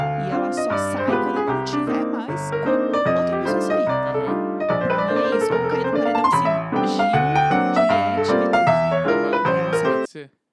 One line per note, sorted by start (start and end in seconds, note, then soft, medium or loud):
0.00 0.27 D2 medium
0.00 0.56 F5 medium
0.31 0.58 C4 medium
0.31 0.59 D4 soft
0.31 0.59 F4 medium
0.57 0.70 D#5 medium
0.70 1.04 G2 medium
0.70 0.97 D5 medium
0.98 1.10 C5 medium
1.07 1.36 G#3 medium
1.07 1.36 B3 medium
1.07 1.37 F4 soft
1.07 1.37 G4 medium
1.13 1.37 B4 medium
1.36 1.49 G#4 medium
1.48 1.82 C2 medium
1.48 1.74 G4 medium
1.73 1.81 D4 medium
1.86 2.15 A#3 medium
1.86 2.14 C4 soft
1.86 2.15 D4 medium
1.86 2.15 D#4 medium
2.28 2.61 G1 medium
2.52 2.65 A#4 medium
2.65 2.93 A#3 medium
2.65 2.93 C4 medium
2.65 2.94 D4 soft
2.65 2.94 D#4 medium
2.65 2.92 C5 medium
2.93 3.06 D5 medium
3.05 3.41 F2 medium
3.05 3.32 D#5 medium
3.33 3.46 G4 medium
3.45 3.74 G3 medium
3.45 3.75 A3 soft
3.45 3.75 D4 soft
3.45 3.75 D#4 soft
3.45 3.75 F4 medium
3.45 3.72 C5 medium
3.70 3.85 D#5 loud
3.87 4.23 C2 medium
3.87 4.15 D5 medium
4.14 4.23 A4 medium
4.26 4.57 G3 medium
4.26 4.57 A3 soft
4.26 4.57 D4 soft
4.26 4.57 D#4 soft
4.26 4.57 F4 medium
4.60 4.68 D#5 medium
4.69 5.06 A#1 medium
4.69 4.83 D5 medium
4.81 4.96 C5 medium
4.90 5.00 B4 medium
4.98 5.08 D5 medium
5.08 5.39 A3 soft
5.08 5.39 A#3 soft
5.08 5.39 D4 medium
5.08 5.19 C5 medium
5.16 5.23 D5 medium
5.24 5.38 C5 medium
5.32 5.42 A#4 medium
5.41 5.50 A4 medium
5.50 5.86 F1 medium
5.50 5.65 A#4 medium
5.64 5.77 A4 medium
5.71 5.81 A#4 medium
5.84 5.91 C5 medium
5.92 6.21 A3 medium
5.92 6.21 A#3 soft
5.92 6.21 D4 medium
5.92 6.07 D5 medium
6.05 6.19 F5 medium
6.15 6.23 A5 loud
6.24 6.31 C6 loud
6.32 6.68 A1 medium
6.32 6.45 B5 loud
6.45 6.53 E5 medium
6.72 7.00 G3 medium
6.72 7.00 A3 soft
6.72 7.00 B3 soft
6.72 7.00 C4 soft
6.72 7.00 D4 medium
6.72 7.00 G5 medium
6.99 7.12 F5 loud
7.13 7.46 D2 medium
7.13 7.38 F#5 medium
7.35 7.49 G5 loud
7.50 7.78 F#3 medium
7.50 7.78 A#3 medium
7.50 7.78 C4 medium
7.50 7.78 D4 medium
7.50 7.76 F#5 loud
7.76 7.89 E5 loud
7.89 8.23 G2 medium
7.89 8.15 F5 loud
8.17 8.29 A4 medium
8.28 8.55 G3 medium
8.28 8.55 A3 medium
8.28 8.56 A#3 medium
8.28 8.56 C4 medium
8.28 8.55 F4 medium
8.28 8.53 D5 medium
8.53 8.66 F5 loud
8.67 9.01 E2 medium
8.67 8.92 E5 loud
8.91 9.05 C#5 medium
9.04 9.32 G#3 medium
9.04 9.33 D4 medium
9.04 9.34 E4 medium
9.04 9.33 F4 medium
9.04 9.32 A#4 medium
9.33 9.45 B4 medium
9.45 9.79 A1 medium
9.45 9.71 C5 loud
9.73 9.85 A#4 loud
9.85 10.05 A3 medium
9.85 10.05 C4 medium
9.85 10.05 G4 medium
9.85 10.05 C5 loud